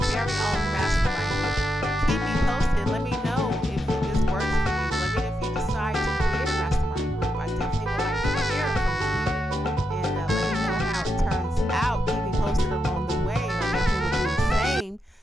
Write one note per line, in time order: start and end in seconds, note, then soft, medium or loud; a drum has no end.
0.00 0.50 G1 loud
0.00 0.16 B3 medium
0.00 0.17 D4 medium
0.00 0.17 G4 medium
0.00 0.14 A4 loud
0.00 0.13 B4 medium
0.00 kick medium
0.00 shekere medium
0.13 0.27 G4 medium
0.13 muted clean electric guitar stroke medium
0.13 cross-stick medium
0.13 low agogo medium
0.26 0.43 D4 soft
0.26 0.57 F#4 loud
0.26 0.42 G4 medium
0.26 closed hi-hat soft
0.26 shekere medium
0.39 0.64 A4 medium
0.39 shekere soft
0.52 0.80 D2 medium
0.52 0.80 E4 medium
0.52 kick medium
0.52 cross-stick medium
0.52 low agogo medium
0.52 shekere medium
0.66 0.78 B4 medium
0.77 1.03 G1 medium
0.77 0.95 D4 soft
0.77 1.08 E4 loud
0.77 0.94 G4 medium
0.77 0.91 A4 medium
0.77 closed hi-hat soft
0.77 shekere medium
1.04 1.83 D4 medium
1.04 1.17 B4 medium
1.04 kick medium
1.04 cross-stick medium
1.04 low agogo medium
1.04 shekere medium
1.18 1.54 G1 medium
1.18 1.30 A4 medium
1.30 1.47 D4 soft
1.30 1.46 G4 soft
1.30 1.43 B4 medium
1.30 closed hi-hat soft
1.30 shekere medium
1.44 1.55 A4 medium
1.44 cross-stick medium
1.44 low agogo medium
1.57 2.06 G1 medium
1.57 1.81 A4 medium
1.57 kick medium
1.57 shekere medium
1.82 2.11 D4 medium
1.82 1.99 D4 soft
1.82 1.98 G4 soft
1.82 2.07 D5 medium
1.82 cross-stick medium
1.82 closed hi-hat soft
1.82 low agogo medium
1.82 shekere medium
2.08 2.57 A1 loud
2.08 2.24 E3 medium
2.08 2.24 A3 medium
2.08 2.86 C#4 medium
2.08 2.25 A4 medium
2.08 2.33 B4 medium
2.08 muted steel-string acoustic guitar stroke medium
2.08 kick medium
2.08 snare soft
2.08 shekere medium
2.22 low agogo medium
2.34 2.51 A3 soft
2.34 2.50 C#4 soft
2.34 2.50 A4 soft
2.34 2.59 A4 medium
2.34 snare medium
2.34 shekere medium
2.48 shekere soft
2.60 2.88 E2 medium
2.60 2.84 B4 medium
2.60 kick medium
2.60 snare medium
2.60 low agogo medium
2.60 shekere medium
2.86 3.11 A1 medium
2.86 3.03 A3 soft
2.86 3.02 C#4 soft
2.86 3.01 A4 medium
2.86 3.10 A4 medium
2.86 snare medium
2.86 shekere medium
2.99 shekere soft
3.12 3.36 B4 medium
3.12 kick medium
3.12 snare medium
3.12 low agogo medium
3.12 shekere medium
3.24 3.61 A1 medium
3.24 snare medium
3.37 3.54 A3 soft
3.37 3.54 C#4 medium
3.37 3.61 A4 medium
3.37 3.53 A4 medium
3.37 snare medium
3.37 shekere medium
3.50 snare medium
3.50 low agogo medium
3.63 4.12 C#2 medium
3.63 kick medium
3.63 snare medium
3.63 shekere medium
3.77 snare medium
3.88 4.05 A3 soft
3.88 4.05 C#4 medium
3.88 4.04 A4 medium
3.88 4.00 A4 medium
3.88 snare medium
3.88 low agogo medium
3.88 shekere medium
4.01 4.13 A4 medium
4.01 snare medium
4.14 4.88 D2 loud
4.14 4.29 A3 medium
4.14 4.30 D4 medium
4.14 4.30 F#4 medium
4.14 4.39 A4 medium
4.14 kick medium
4.14 shekere loud
4.28 cross-stick medium
4.28 low agogo medium
4.39 4.57 D4 soft
4.39 4.55 F#4 medium
4.39 4.68 G4 medium
4.39 4.52 B4 medium
4.39 closed hi-hat soft
4.39 shekere medium
4.53 4.77 A4 medium
4.66 4.91 F#4 medium
4.66 kick medium
4.66 cross-stick medium
4.66 low agogo medium
4.66 shekere loud
4.78 4.90 B4 medium
4.90 5.05 D2 medium
4.90 5.08 D4 soft
4.90 5.06 F#4 medium
4.90 5.16 A4 medium
4.90 closed hi-hat soft
4.90 shekere medium
5.04 5.65 A1 medium
5.16 5.41 C#5 medium
5.16 kick medium
5.16 cross-stick medium
5.16 low agogo medium
5.16 shekere loud
5.42 5.59 D4 soft
5.42 5.58 F#4 medium
5.42 5.55 B4 medium
5.42 closed hi-hat soft
5.42 shekere medium
5.56 5.68 A4 medium
5.56 cross-stick medium
5.56 low agogo medium
5.68 6.17 D2 medium
5.68 5.80 B4 medium
5.68 kick medium
5.68 shekere medium
5.81 6.05 A4 medium
5.93 6.11 D4 soft
5.93 6.09 F#4 medium
5.93 6.22 G4 medium
5.93 cross-stick medium
5.93 closed hi-hat medium
5.93 low agogo medium
5.93 shekere medium
6.07 6.19 B4 medium
6.20 6.93 D2 loud
6.20 6.46 F#4 medium
6.20 6.44 A4 medium
6.20 kick medium
6.20 shekere medium
6.33 cross-stick medium
6.33 low agogo medium
6.44 6.62 D4 soft
6.44 6.60 F#4 medium
6.44 6.58 G4 medium
6.44 6.61 A4 medium
6.44 closed hi-hat medium
6.44 shekere medium
6.58 6.82 A4 medium
6.71 kick medium
6.71 cross-stick medium
6.71 low agogo medium
6.71 shekere medium
6.83 6.96 A4 medium
6.95 7.10 D2 medium
6.95 7.13 D4 soft
6.95 7.11 F#4 medium
6.95 7.21 F#4 medium
6.95 closed hi-hat medium
6.95 shekere medium
7.09 7.70 A1 medium
7.22 7.34 A4 medium
7.22 kick medium
7.22 cross-stick medium
7.22 low agogo medium
7.22 shekere medium
7.35 7.59 B4 medium
7.47 7.64 D4 soft
7.47 7.63 F#4 medium
7.47 closed hi-hat medium
7.61 7.85 A4 medium
7.61 cross-stick medium
7.61 low agogo medium
7.73 8.22 G#1 medium
7.73 kick medium
7.73 shekere medium
7.86 8.00 G4 medium
7.86 7.98 B4 medium
7.98 8.15 D4 soft
7.98 8.14 F#4 soft
7.98 8.23 A4 medium
7.98 8.14 A4 medium
7.98 cross-stick medium
7.98 closed hi-hat soft
7.98 low agogo medium
7.98 shekere medium
8.13 8.26 A#4 medium
8.23 8.97 G1 loud
8.23 8.39 B3 medium
8.23 8.40 D4 medium
8.23 8.40 G4 medium
8.23 8.49 A4 medium
8.23 8.36 B4 medium
8.23 kick medium
8.23 shekere medium
8.35 8.43 C#5 loud
8.35 cross-stick medium
8.35 low agogo medium
8.42 8.52 B4 medium
8.49 8.67 D4 soft
8.49 8.65 G4 medium
8.49 8.65 A4 medium
8.49 8.62 B4 medium
8.49 closed hi-hat soft
8.49 shekere medium
8.62 8.77 G4 medium
8.62 8.87 A4 medium
8.75 9.53 F#4 medium
8.75 kick medium
8.75 cross-stick medium
8.75 low agogo medium
8.75 shekere loud
8.88 9.00 B4 medium
9.00 9.15 G1 medium
9.00 9.18 D4 soft
9.00 9.16 G4 medium
9.00 9.25 A4 medium
9.00 closed hi-hat soft
9.00 shekere medium
9.14 9.74 D2 loud
9.26 9.51 C#5 medium
9.26 kick medium
9.26 cross-stick medium
9.26 low agogo medium
9.26 shekere medium
9.51 9.69 D4 medium
9.51 9.68 G4 medium
9.51 9.64 B4 medium
9.51 closed hi-hat medium
9.51 shekere medium
9.65 9.77 A4 medium
9.65 cross-stick medium
9.65 low agogo medium
9.77 10.27 G1 medium
9.77 9.90 B4 medium
9.77 kick medium
9.77 shekere loud
9.90 10.15 A4 medium
10.03 10.20 D4 medium
10.03 10.19 G4 medium
10.03 cross-stick medium
10.03 closed hi-hat soft
10.03 low agogo medium
10.03 shekere medium
10.16 10.28 B4 medium
10.29 11.02 A1 loud
10.29 10.45 E3 medium
10.29 10.45 A3 medium
10.29 10.45 C#4 medium
10.29 10.53 A4 medium
10.29 10.46 A4 medium
10.29 10.56 C#5 medium
10.29 kick medium
10.29 shekere medium
10.42 cross-stick medium
10.42 low agogo medium
10.54 10.72 A3 soft
10.54 10.71 C#4 medium
10.54 10.67 G4 medium
10.54 10.70 A4 medium
10.54 10.71 A4 medium
10.54 closed hi-hat soft
10.54 shekere medium
10.68 10.92 F#4 medium
10.68 10.82 F#4 medium
10.79 10.93 G4 medium
10.79 kick medium
10.79 cross-stick medium
10.79 low agogo medium
10.79 shekere loud
10.93 11.01 C#4 medium
11.05 11.19 A1 medium
11.05 11.22 A3 soft
11.05 11.22 C#4 soft
11.05 11.30 G4 medium
11.05 11.21 A4 medium
11.05 closed hi-hat medium
11.05 shekere medium
11.19 11.79 E2 medium
11.31 11.44 A4 medium
11.31 kick medium
11.31 cross-stick medium
11.31 low agogo medium
11.31 shekere loud
11.44 11.68 B4 medium
11.57 11.74 A3 soft
11.57 11.73 C#4 medium
11.57 11.72 A4 medium
11.57 closed hi-hat medium
11.69 11.94 A4 medium
11.69 cross-stick medium
11.69 low agogo medium
11.82 12.31 A1 medium
11.82 kick medium
11.82 shekere loud
11.95 12.07 B4 medium
12.07 12.24 A3 medium
12.07 12.24 C#4 medium
12.07 12.23 A4 medium
12.07 12.32 A4 medium
12.07 cross-stick medium
12.07 closed hi-hat medium
12.07 low agogo medium
12.07 shekere medium
12.33 13.06 D2 loud
12.33 12.49 D4 medium
12.33 12.50 F#4 medium
12.33 12.58 A4 medium
12.33 muted steel-string acoustic guitar stroke medium
12.33 kick medium
12.33 shekere loud
12.46 cross-stick medium
12.46 low agogo medium
12.58 12.74 F#4 medium
12.58 12.71 B4 medium
12.58 muted steel-string acoustic guitar stroke medium
12.58 closed hi-hat medium
12.58 shekere medium
12.71 12.96 A4 medium
12.85 kick medium
12.85 cross-stick medium
12.85 low agogo medium
12.85 shekere loud
12.96 13.09 B4 medium
13.09 13.24 D2 medium
13.09 13.27 D4 soft
13.09 13.25 F#4 medium
13.09 13.34 A4 medium
13.09 closed hi-hat soft
13.09 shekere medium
13.23 13.84 A1 medium
13.35 13.60 C#5 medium
13.35 kick medium
13.35 cross-stick medium
13.35 low agogo medium
13.35 shekere loud
13.49 13.64 A4 medium
13.60 13.78 D4 soft
13.60 13.76 F#4 soft
13.60 13.75 G4 medium
13.60 13.73 B4 medium
13.60 closed hi-hat soft
13.60 shekere medium
13.73 13.86 A4 medium
13.73 13.88 B4 medium
13.73 cross-stick medium
13.73 low agogo medium
13.86 14.36 D2 medium
13.86 14.02 A4 medium
13.86 13.99 B4 medium
13.86 kick medium
13.86 shekere loud
13.99 14.24 A4 medium
13.99 14.13 A#4 medium
14.11 14.30 D4 soft
14.11 14.28 F#4 medium
14.11 14.27 B4 medium
14.11 cross-stick medium
14.11 closed hi-hat soft
14.11 low agogo medium
14.11 shekere medium
14.25 14.37 B4 medium
14.25 14.40 C#5 medium
14.38 14.80 D2 medium
14.38 14.63 A4 medium
14.38 14.52 D5 medium
14.38 kick medium
14.38 shekere medium
14.51 14.65 E5 medium
14.51 cross-stick medium
14.51 low agogo medium
14.63 14.80 D4 soft
14.63 14.79 F#4 medium
14.63 14.76 G4 medium
14.63 14.77 F#5 loud
14.63 closed hi-hat soft
14.63 shekere medium
14.75 14.80 F#4 medium
14.75 14.80 G5 medium